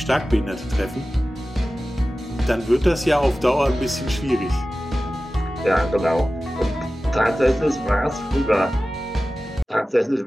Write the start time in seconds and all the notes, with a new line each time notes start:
Already playing: B2 F#3 D#4 F#4
0.09 A#1 F#3 A#3 D#4 F#4, floor tom, tambourine
0.20 floor tom
0.30 B1 B2 F#3 A#3 B3 D#4 F#4 A#4, kick, closed hi-hat
0.51 C#4, open hi-hat
0.62 B1 B2 F#3 A#3 D#4 F#4
0.72 B1 F#4, kick, snare, closed hi-hat
0.82 A#3 D#4 F#4
0.93 B1 D#4, open hi-hat
1.14 B1 B2 F#3 A#3 D#4 F#4, kick, closed hi-hat
1.35 B1 F#4, open hi-hat
1.45 A#3 D#4 F#4
1.55 B1 A#3, kick, snare, closed hi-hat
1.76 B1 F#3 A#3 C#4 D#4 F#4, open hi-hat
1.87 D#4
1.97 B1 B2 F#3 A#3 D#4 F#4, kick, closed hi-hat
2.18 D#4, open hi-hat
2.29 B1 B2 F#3 A#3 D#4 F#4
2.39 B1 F#4, kick, snare, closed hi-hat
2.49 A#3 D#4 F#4
2.60 B1 D#4, open hi-hat
2.81 B1 B2 F#3 A#3 D#4 F#4, kick, closed hi-hat
3.03 B1 F#4, open hi-hat
3.12 A#3 D#4 F#4
3.23 B1 A#3, kick, snare, closed hi-hat
3.45 B1 F#3 A#3 D#4 F#4, open hi-hat
3.65 E1 E3 B3 D#4 G#4 D#5, kick, crash
3.86 E1 B3, open hi-hat
4.06 E1 E3 B3 D#4 G#4, kick, snare, closed hi-hat
4.28 E1 B3 F#4, open hi-hat
4.38 E3 B3 D#4 G#4
4.49 E1 F#4 G#4, kick, closed hi-hat
4.61 G#4
4.71 E1 B3, open hi-hat
4.80 B3 D#4 G#4
4.91 E1 G#4, kick, snare, closed hi-hat
5.01 E3 B3 D#4 G#4
5.13 F#1 G#4, open hi-hat
5.34 E1 E3 B3 D#4 F#4 G#4, kick, closed hi-hat
5.55 E1 B3 E4, open hi-hat
5.76 E1 E3 B3 G#4, kick, snare, closed hi-hat
5.98 E1 B3, open hi-hat
6.08 E3 B3 G#4
6.19 E1 G#4, kick, closed hi-hat
6.41 E1 B3, open hi-hat
6.46 F#4
6.51 B3 D#4 G#4
6.56 E4
6.61 E1 D#4, kick, snare, closed hi-hat
6.72 E3 B3 D#4 E4 G#4
6.83 E1 G#4, open hi-hat
7.03 F#1 F#2 C#3 F#3 A#3 C#4 E4 F#4 A#4, kick, closed hi-hat
7.25 F#1 A#3, open hi-hat
7.46 F#1 F#2 C#3 F#3 A#3 C#4 F#4, kick, snare, closed hi-hat
7.61 G#4
7.67 F#1 A#3 F#4, open hi-hat
7.78 F#2 C#3 F#3 A#3 C#4 F#4
7.87 F#1 F#4, kick, closed hi-hat
8.09 F#1 A#3 G#4, open hi-hat
8.20 F#3 A#3 C#4 F#4
8.31 F#1 C#4 A#4, kick, snare, closed hi-hat
8.41 F#2 C#3 F#3 A#3 C#4 F#4
8.52 E1 F#4 A#4, open hi-hat
8.72 F#1 F#2 C#3 F#3 A#3 C#4 F#4 A#4, kick, closed hi-hat
8.93 F#1 A#3, open hi-hat
9.15 F#1 F#2 C#3 F#3 A#3 C#4 F#4, kick, snare, closed hi-hat
9.36 F#1 A#3, open hi-hat
9.46 F#2 C#3 F#3 A#3 C#4 F#4
9.57 F#1 F#4, kick, closed hi-hat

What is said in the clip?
stark Behinderte treffen, dann wird das ja auf Dauer ein bisschen schwierig. Ja, genau. Und tatsächlich war es früher, tatsächlich